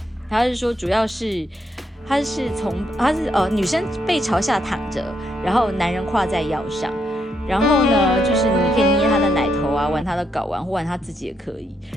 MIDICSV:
0, 0, Header, 1, 4, 480
1, 0, Start_track
1, 0, Tempo, 500000
1, 9617, End_track
2, 0, Start_track
2, 0, Title_t, "Harp"
2, 0, Program_c, 0, 46
2, 7307, Note_on_c, 0, 74, 77
2, 7539, Note_on_c, 0, 73, 71
2, 7597, Note_off_c, 0, 74, 0
2, 7762, Note_on_c, 0, 71, 70
2, 7990, Note_on_c, 0, 69, 73
2, 8208, Note_off_c, 0, 71, 0
2, 8212, Note_on_c, 0, 71, 63
2, 8437, Note_off_c, 0, 73, 0
2, 8441, Note_on_c, 0, 73, 70
2, 8659, Note_on_c, 0, 74, 62
2, 8716, Note_off_c, 0, 73, 0
2, 9617, Note_off_c, 0, 69, 0
2, 9617, Note_off_c, 0, 71, 0
2, 9617, Note_off_c, 0, 74, 0
2, 9617, End_track
3, 0, Start_track
3, 0, Title_t, "Viola da gamba"
3, 0, Program_c, 1, 42
3, 7304, Note_on_c, 1, 62, 88
3, 7524, Note_on_c, 1, 61, 87
3, 7539, Note_off_c, 1, 62, 0
3, 7745, Note_on_c, 1, 59, 84
3, 7759, Note_off_c, 1, 61, 0
3, 7974, Note_on_c, 1, 57, 71
3, 7989, Note_off_c, 1, 59, 0
3, 8198, Note_on_c, 1, 59, 73
3, 8212, Note_off_c, 1, 57, 0
3, 8418, Note_off_c, 1, 59, 0
3, 8424, Note_on_c, 1, 61, 81
3, 8640, Note_off_c, 1, 61, 0
3, 8653, Note_on_c, 1, 62, 75
3, 9076, Note_off_c, 1, 62, 0
3, 9617, End_track
4, 0, Start_track
4, 0, Title_t, "Hurdy-gurdy"
4, 0, Program_c, 2, 110
4, 1912, Note_on_c, 2, 50, 61
4, 1912, Note_on_c, 2, 57, 58
4, 7300, Note_off_c, 2, 57, 0
4, 7300, Note_on_c, 2, 57, 68
4, 7301, Note_off_c, 2, 50, 0
4, 7301, Note_on_c, 2, 50, 68
4, 9617, Note_off_c, 2, 50, 0
4, 9617, Note_off_c, 2, 57, 0
4, 9617, End_track
0, 0, End_of_file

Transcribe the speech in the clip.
他是说主要是。他是从他是呃女生背朝下躺着，然后男人跨在腰上，然后呢就是你可以捏他的奶头啊，玩他的睾丸或玩他自己也可以。